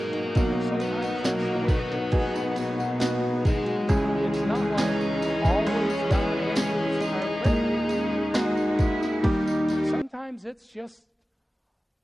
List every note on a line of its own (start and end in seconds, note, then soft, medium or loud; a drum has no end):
0.00 0.33 G#1 medium
0.00 0.33 G#2 medium
0.00 0.32 B2 medium
0.00 0.33 B2 medium
0.00 0.15 F#3 soft
0.00 0.33 F#3 medium
0.00 0.33 G#3 medium
0.00 0.77 A#3 medium
0.00 0.13 B3 soft
0.00 0.38 B3 medium
0.00 0.13 D#4 soft
0.00 0.36 D#4 medium
0.00 3.86 D#4 medium
0.00 0.36 F#4 medium
0.00 0.12 G#4 medium
0.00 0.39 G#4 medium
0.00 0.81 A#4 medium
0.13 0.35 F#3 medium
0.13 0.36 B3 medium
0.13 0.35 D#4 medium
0.13 0.36 G#4 medium
0.13 ride soft
0.35 3.86 B1 medium
0.35 1.02 B2 medium
0.35 3.86 B2 medium
0.35 3.87 B2 medium
0.35 1.20 F#3 medium
0.35 1.03 F#3 medium
0.35 3.87 F#3 medium
0.35 1.03 A#3 medium
0.35 1.20 D#4 medium
0.35 1.01 D#4 medium
0.35 1.20 F#4 medium
0.35 1.00 F#4 medium
0.35 kick loud
0.35 ride medium
0.35 tambourine medium
0.80 1.23 B3 medium
0.80 1.25 B4 loud
0.80 ride medium
0.80 tambourine soft
1.01 1.23 A#3 soft
1.01 1.23 D#4 medium
1.01 1.24 F#4 medium
1.01 ride soft
1.01 tambourine soft
1.23 1.46 B2 medium
1.23 1.46 F#3 loud
1.23 2.09 F#3 medium
1.23 1.47 A#3 medium
1.23 2.08 D#4 medium
1.23 1.46 D#4 loud
1.23 2.09 F#4 medium
1.23 1.44 F#4 medium
1.23 1.66 A#4 medium
1.23 snare loud
1.23 ride medium
1.23 tambourine medium
1.27 1.67 A#3 medium
1.45 1.70 A#3 soft
1.45 1.68 D#4 soft
1.45 1.68 F#4 medium
1.67 2.35 F#3 medium
1.67 3.43 B3 medium
1.67 2.34 D#4 medium
1.67 2.32 F#4 medium
1.67 3.45 B4 medium
1.67 kick loud
1.67 ride medium
1.67 tambourine soft
1.92 snare soft
2.12 7.42 G#3 medium
2.12 2.97 B3 medium
2.12 2.97 D#4 medium
2.12 2.97 F#4 medium
2.12 2.97 G#4 medium
2.12 kick loud
2.12 ride medium
2.33 2.56 A#3 soft
2.33 2.56 D#4 soft
2.33 2.57 F#4 medium
2.33 tambourine soft
2.56 2.79 F#3 medium
2.56 2.79 A#3 medium
2.56 2.78 D#4 medium
2.56 2.76 F#4 medium
2.56 ride medium
2.56 tambourine soft
2.78 3.00 A#3 medium
2.78 3.01 D#4 medium
2.78 3.01 F#4 medium
2.78 tambourine soft
3.00 3.23 B2 loud
3.00 3.23 F#3 loud
3.00 3.24 A#3 loud
3.00 3.84 B3 medium
3.00 3.85 D#4 medium
3.00 3.23 D#4 medium
3.00 3.85 F#4 medium
3.00 3.21 F#4 loud
3.00 snare loud
3.00 ride medium
3.00 tambourine medium
3.22 3.67 A#3 soft
3.22 3.66 D#4 medium
3.22 3.65 F#4 medium
3.45 4.75 G#3 medium
3.45 4.74 G#4 medium
3.45 kick loud
3.45 ride medium
3.45 tambourine soft
3.66 3.88 A#3 soft
3.66 3.89 D#4 medium
3.66 3.89 F#4 medium
3.66 ride soft
3.88 7.41 C#2 medium
3.88 4.55 C#3 medium
3.88 7.41 C#3 medium
3.88 4.55 E3 medium
3.88 7.42 E3 medium
3.88 4.55 G#3 medium
3.88 4.73 G#3 medium
3.88 4.73 C#4 medium
3.88 4.55 C#4 medium
3.88 7.42 C#4 medium
3.88 4.74 E4 medium
3.88 4.53 E4 medium
3.88 4.74 G#4 medium
3.88 9.20 G#4 loud
3.88 kick loud
3.88 ride medium
3.88 tambourine medium
4.34 ride medium
4.34 tambourine soft
4.55 4.77 G#3 medium
4.55 4.78 C#4 medium
4.55 4.78 E4 medium
4.55 ride soft
4.55 tambourine soft
4.77 5.22 C#3 medium
4.77 5.62 E3 medium
4.77 5.21 E3 medium
4.77 5.62 G#3 medium
4.77 5.22 G#3 medium
4.77 5.62 C#4 medium
4.77 5.23 C#4 loud
4.77 5.64 D#4 medium
4.77 5.62 G#4 loud
4.77 5.67 D#5 loud
4.77 snare loud
4.77 ride medium
4.77 tambourine medium
5.01 tambourine soft
5.22 5.89 E3 medium
5.22 5.90 G#3 medium
5.22 5.89 C#4 medium
5.22 ride medium
5.22 tambourine soft
5.45 kick loud
5.45 snare soft
5.45 tambourine soft
5.67 6.52 G#3 medium
5.67 6.52 C#4 medium
5.67 6.10 C#4 medium
5.67 6.52 E4 medium
5.67 6.52 G#4 medium
5.67 6.12 C#5 medium
5.67 ride medium
5.89 6.11 G#3 medium
5.89 6.12 C#4 medium
5.89 6.11 E4 medium
5.89 tambourine soft
6.11 6.56 E3 medium
6.11 6.56 G#3 medium
6.11 6.55 B3 medium
6.11 6.57 C#4 medium
6.11 6.57 E4 medium
6.11 6.57 B4 medium
6.11 kick loud
6.11 ride medium
6.11 tambourine soft
6.56 6.79 C#3 medium
6.56 7.41 E3 medium
6.56 6.79 E3 medium
6.56 7.41 G#3 medium
6.56 6.79 G#3 medium
6.56 7.41 C#4 medium
6.56 6.79 C#4 medium
6.56 6.99 C#4 medium
6.56 6.77 E4 medium
6.56 7.41 G#4 medium
6.56 7.01 C#5 loud
6.56 snare loud
6.56 ride medium
6.56 tambourine medium
6.78 7.24 G#3 soft
6.78 7.24 C#4 medium
6.78 7.22 E4 medium
7.01 10.02 D#4 medium
7.01 10.02 D#5 medium
7.01 ride medium
7.01 tambourine soft
7.22 7.46 C#4 medium
7.22 7.46 E4 medium
7.22 ride soft
7.26 7.45 G#3 soft
7.44 9.20 D#2 medium
7.44 9.20 A#2 medium
7.44 8.12 D#3 medium
7.44 8.30 G#3 medium
7.44 9.23 G#3 medium
7.44 8.30 A#3 medium
7.44 8.13 A#3 medium
7.44 8.31 D#4 medium
7.44 8.12 D#4 medium
7.44 8.31 G#4 medium
7.44 8.11 G#4 medium
7.44 kick loud
7.44 ride medium
7.44 tambourine medium
7.89 8.32 C#4 medium
7.89 ride medium
7.89 tambourine soft
8.12 8.34 A#3 soft
8.12 8.34 D#4 medium
8.12 8.34 G#4 medium
8.34 8.57 D#3 medium
8.34 9.19 G#3 loud
8.34 9.20 A#3 medium
8.34 8.57 A#3 medium
8.34 8.56 D#4 medium
8.34 8.80 D#4 loud
8.34 9.20 F#4 loud
8.34 8.55 G#4 medium
8.34 9.20 D#5 medium
8.34 snare loud
8.34 ride medium
8.34 tambourine medium
8.57 8.80 D#4 soft
8.57 tambourine soft
8.79 9.23 A#3 medium
8.79 9.24 E4 loud
8.79 9.25 G#4 medium
8.79 kick loud
8.79 ride medium
8.79 tambourine soft
9.03 snare soft
9.03 tambourine soft
9.23 10.02 D#2 medium
9.23 9.46 D#3 medium
9.23 10.02 D#3 medium
9.23 10.02 G3 medium
9.23 9.46 G3 medium
9.23 10.02 G3 medium
9.23 10.02 A#3 medium
9.23 9.47 A#3 medium
9.23 10.02 D#4 medium
9.23 9.68 D#4 loud
9.23 9.46 D#4 medium
9.23 10.02 G4 loud
9.23 9.44 G4 medium
9.23 10.02 G4 medium
9.23 kick medium
9.23 ride medium
9.45 9.68 A#3 medium
9.45 9.69 D#4 medium
9.45 9.69 G4 medium
9.45 tambourine soft
9.68 10.02 G3 medium
9.68 10.02 A#3 medium
9.68 10.02 D#4 loud
9.68 10.02 D#4 medium
9.68 10.02 G4 medium
9.68 ride medium
9.68 tambourine soft